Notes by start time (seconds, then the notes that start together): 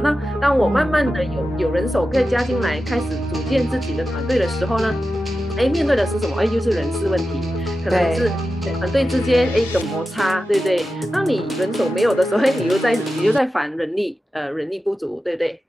Already playing: C#2 G#2 C#3 G#3 A#3 F4 G#4
0.22 G#3 G#4
0.34 G#4
0.58 G#3 G#4
0.70 G#4
0.94 D#3 D#4 G#4
1.06 C#3 A#3 F4 G#4
1.30 G#4
1.42 G#4
1.54 G#5
1.66 D#5
1.78 A#4
1.90 D#5
2.02 A#4
2.14 D#2 D#3 G3 G4, shekere
2.26 G4, shekere
2.39 shekere
2.50 G3 G4, shekere
2.62 G4, shekere
2.74 shekere
2.86 D#3 D#4 G4, shekere
2.98 G4, shekere
3.10 shekere
3.22 G4, shekere
3.34 D#3 A#3 G4, shekere
3.46 D#3 A#3 G4, shekere
3.57 G4, shekere
3.70 G4, shekere
3.82 shekere
3.94 G4, shekere
4.06 A#3 G4 A#4, shekere
4.18 shekere
4.30 G4, shekere
4.42 A#3 G4 A#4, shekere
4.53 shekere
4.65 G4, shekere
4.78 G3 G4, shekere
4.90 D#3 A#3 G4, shekere
5.02 G4, shekere
5.13 G4, shekere
5.26 shekere
5.38 G4, shekere
5.50 G4, shekere
5.62 shekere
5.74 G4, shekere
5.86 G4, shekere
5.98 E2 E3 G#3 B3 G#4, shekere
6.10 G#4, shekere
6.22 G#4, shekere
6.34 G#3 G#4, shekere
6.46 G#4, shekere
6.58 G#4, shekere
6.70 E3 E4, shekere
6.82 G#4, shekere
6.94 G#4, shekere
7.06 shekere
7.17 E3 B3 G#4, shekere
7.30 G#4, shekere
7.42 shekere
7.54 G#4, shekere
7.66 G#4, shekere
7.78 shekere
7.90 G#3 G#4, shekere
8.02 G#4, shekere
8.14 shekere
8.26 G3 G4 G#4, shekere
8.38 G#4, shekere
8.51 shekere
8.62 E3 E4 G#4, shekere
8.74 G#4, shekere
8.86 reverse cymbal, shekere
8.98 G#4, shekere
9.10 G#4, shekere
9.22 G#4, shekere
9.34 D#5, shekere
9.46 G#4, shekere
9.58 B2 A#3 G#4, shekere
9.70 G#4, shekere
9.82 B2 G#3 A#3 G#4, snare, closed hi-hat, riser
9.94 G#4
10.06 open hi-hat
10.18 G#3 G#4, snare, closed hi-hat, mid tom
10.30 G#4, closed hi-hat
10.54 D#3 D#4 G#4, snare, open hi-hat
10.66 G#4, closed hi-hat
10.78 snare, closed hi-hat, mid tom
10.90 G#4
11.02 B2 A#3 G#4, open hi-hat
11.14 B2 A#3 G#4, closed hi-hat
11.26 G#4, closed hi-hat
11.38 G#4, mid tom
11.50 snare, open hi-hat
11.62 G#4, closed hi-hat
11.74 G#3 G#4, snare, closed hi-hat
11.98 G#4, mid tom, open hi-hat
12.10 G#3 G#4, closed hi-hat
12.22 closed hi-hat
12.34 G#4
12.46 D#3 D#4 G#4, snare, open hi-hat
12.58 B2 A#3 G#4, closed hi-hat, mid tom
12.70 G#4, snare, closed hi-hat
12.82 G#4
12.94 open hi-hat
13.06 G#4, snare, closed hi-hat
13.18 G#4, closed hi-hat, mid tom